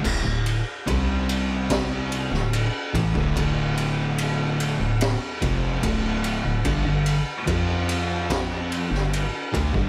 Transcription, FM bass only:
X:1
M:4/4
L:1/16
Q:1/4=73
K:Dm
V:1 name="FM bass" clef=bass
D,,, D,,,2 z C,,6- C,, D,,,2 z A,,, D,,,- | D,,,6- D,,, D,,,2 z F,,,2 D,,,3 D,,, | G,,, G,,,2 z F,,6- F,, G,,,2 z D,, G,,, |]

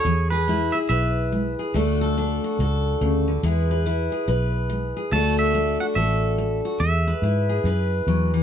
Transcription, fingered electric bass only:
X:1
M:4/4
L:1/8
Q:"Swing" 1/4=142
K:Emix
V:1 name="Fingered electric bass" clef=bass
E,,4 B,,,4 | D,,4 C,,2 D,,2 | E,,4 B,,,4 | D,,4 A,,,4 |
E,,2 G,,2 F,,2 E,,2 |]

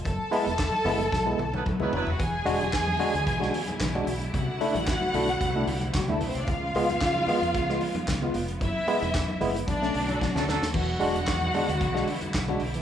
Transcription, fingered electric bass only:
X:1
M:4/4
L:1/16
Q:1/4=112
K:Emix
V:1 name="Fingered electric bass" clef=bass
F,,, z2 E,,,2 z F,,,2 B,,,2 B,,,2 z C,, E,,, ^D,,, | E,,,2 E,,,2 E,,2 z D,, B,,,2 z2 B,,,2 B,,,2 | =C,, z2 A,,,2 z B,,,2 C,,2 C,,2 z D,, B,,, C,, | C,,2 C,,2 C,2 z ^E,, C,,2 z2 C,,2 ^E,,,2 |
F,,, z2 E,,,2 z F,,,2 B,,,2 B,,,2 z D,, D,, ^D,, | E,,,2 E,,,2 E,,2 z D,, B,,,2 z2 B,,,2 B,,,2 |]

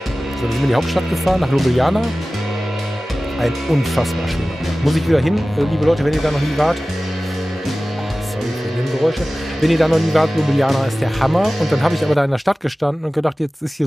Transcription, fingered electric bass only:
X:1
M:4/4
L:1/8
Q:"Swing" 1/4=79
K:C#m
V:1 name="Fingered electric bass" clef=bass
C,,2 E,,2 E,,2 G,,2 | C,,2 E,,2 E,,2 G,,2 | C,,2 F,,2 G,,2 B,,2 | C,, C,, G,,2 A,,2 G,,2 |]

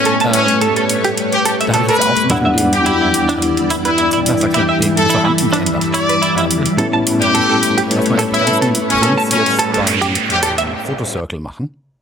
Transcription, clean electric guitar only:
X:1
M:4/4
L:1/16
Q:"Swing 16ths" 1/4=107
K:Amix
V:1 name="Clean electric guitar"
A a z2 A A z G z2 A e A A z2 | E e z2 E E z D z2 E B E E z2 | E e z2 E E z D z2 E B E E z2 | A a z2 A A z G z2 A e A A z2 |
A a z2 A A z G z2 A e z4 |]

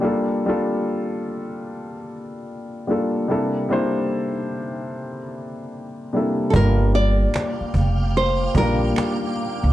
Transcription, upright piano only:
X:1
M:4/4
L:1/16
Q:"Swing 16ths" 1/4=74
K:Gdor
V:1 name="Upright piano"
[G,B,DFA]2 [G,B,DFA]6- [G,B,DFA] z4 z [G,B,DFA]2 | [C,G,B,DEA]2 [C,G,B,DEc]6- [C,G,B,DEc] z4 z [C,G,B,DEA]2 | [G,B,DFB]6- [G,B,DFB] z3 [G,B,DFB]6 |]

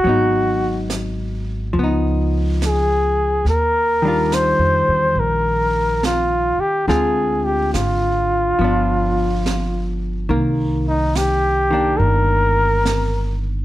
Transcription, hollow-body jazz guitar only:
X:1
M:4/4
L:1/8
Q:"Swing" 1/4=70
K:Cm
V:1 name="Hollow-body jazz guitar"
[_G,_CE]4 [F,CE]4 | z [E,G,DF]6- [E,G,DF] | [D,A,CF]4 [F,=B,D]4 | [E,B,]3 [E,B,D]4- [E,B,D] |]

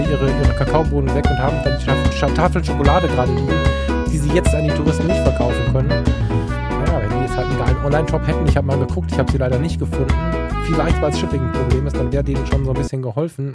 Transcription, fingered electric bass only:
X:1
M:4/4
L:1/8
Q:"Swing" 1/4=149
K:Bdor
V:1 name="Fingered electric bass" clef=bass
B,,, G,,, F,,,2 C,,2 ^A,,,2 | B,,, D,, C,,2 D,,2 ^D,,2 | E,, D,, C,,2 B,,,2 ^D,,2 | E,, D,, C,,2 B,,,2 ^A,,,2 |
B,,, G,,, F,,,2 E,,,2 ^A,,,2 | B,,, D,, F,,2 E,,2 ^D,,2 | E,, C,, B,,,2 G,,,2 ^D,,2 | E,, D,, C,,2 B,,,2 ^A,,,2 |]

